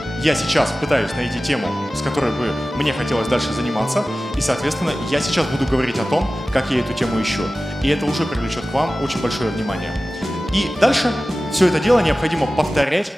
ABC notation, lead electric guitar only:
X:1
M:4/4
L:1/16
Q:1/4=112
K:Ador
V:1 name="Lead electric guitar"
f2 e2 f2 g2 a2 g2 B2 c2 | d4 B c d6 B2 c2 | d2 c4 e2 f4 B2 c2 | d2 c2 e2 e2 f2 g2 d2 e2 |
f2 e4 g2 a4 B2 c2 | d4 A4 ^G6 z2 |]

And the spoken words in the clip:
я сейчас пытаюсь найти тему, с которой бы мне хотелось дальше заниматься, и, соответственно, я сейчас буду говорить о том, как я эту тему ищу. И это уже привлечет к вам очень большое внимание. И дальше все это дело необходимо повторять,